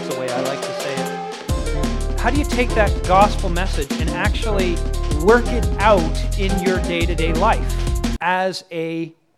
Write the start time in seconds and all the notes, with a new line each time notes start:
Already playing: F3 C4 G4 G#4 D#5, riser
0.02 A1, closed hi-hat
0.11 F1 C5, kick, closed hi-hat, cabasa
0.28 D5, kick, snare, closed hi-hat
0.35 F3 C4 G4 G#4 D#5, snare
0.45 D#5, kick, snare, closed hi-hat, cabasa
0.55 snare
0.62 D5, kick, snare, closed hi-hat
0.80 C5, kick, snare, closed hi-hat, cabasa
0.89 kick, snare
0.96 F2 F3 C4 G4 G#4 G5, kick, snare, closed hi-hat
1.06 kick, cabasa
1.32 snare
1.41 mid tom
1.48 D1 D3 D4 E4 F4 C5, kick, closed hi-hat, crash, cabasa
1.58 snare
1.66 A#4, closed hi-hat
1.73 D3 D4 F4 A4 C5 E5
1.83 G4, snare, closed hi-hat, cabasa
2.01 closed hi-hat
2.10 snare
2.18 F4, closed hi-hat, cabasa
2.26 snare
2.35 kick, closed hi-hat
2.44 D1, cabasa
2.52 snare, closed hi-hat, cabasa
2.61 cabasa
2.68 D3 D4 E4 F4 A4 C5, snare, closed hi-hat
2.78 A1, closed hi-hat
2.87 D1, kick, closed hi-hat, cabasa
2.96 snare
3.04 kick, snare, closed hi-hat
3.11 D3 D4 E4 F4 C5, snare
3.22 snare, closed hi-hat, cabasa
3.30 snare
3.38 snare, closed hi-hat
3.48 snare
3.56 closed hi-hat, cabasa
3.65 snare
3.73 snare, closed hi-hat
3.82 cabasa
3.90 snare, closed hi-hat, cabasa
3.99 kick, cabasa
4.06 D3 D4 E4 F4 C5, snare, closed hi-hat
4.24 D1, kick, closed hi-hat, cabasa
4.34 snare
4.42 A#4, closed hi-hat
4.49 D3 D4 F4 A4 C5 E5
4.59 G4, snare, closed hi-hat, cabasa
4.76 closed hi-hat
4.85 snare
4.94 F4, closed hi-hat, cabasa
5.02 snare
5.11 kick, closed hi-hat
5.20 D1, cabasa
5.29 snare, closed hi-hat, cabasa
5.37 cabasa
5.44 F3 C4 G#4 D#5 G5, snare, closed hi-hat
5.54 A1, closed hi-hat
5.63 F1, kick, closed hi-hat, cabasa
5.72 snare
5.80 kick, snare, closed hi-hat
5.87 F3 C4 G4 G#4 D#5, snare
5.97 snare, closed hi-hat, cabasa
6.06 snare
6.15 snare, closed hi-hat
6.24 snare
6.32 closed hi-hat, cabasa
6.41 snare
6.49 F3 C4 G4 G#4 G5, snare, closed hi-hat
6.58 cabasa
6.66 snare, closed hi-hat, cabasa
6.74 F3 C4 G4 G#4 D#5, kick, cabasa
6.82 F3 C4 G4 G#4 D5, snare, closed hi-hat
7.01 F1, kick, closed hi-hat, cabasa
7.10 snare
7.18 A#4, closed hi-hat
7.25 F3 G#3 C4 G4 G#4 D#5
7.35 G4, snare, closed hi-hat, cabasa
7.53 closed hi-hat
7.61 snare
7.69 F4, closed hi-hat, cabasa
7.78 snare
7.87 kick, closed hi-hat
7.96 F1, cabasa
8.04 snare, closed hi-hat, cabasa
8.13 cabasa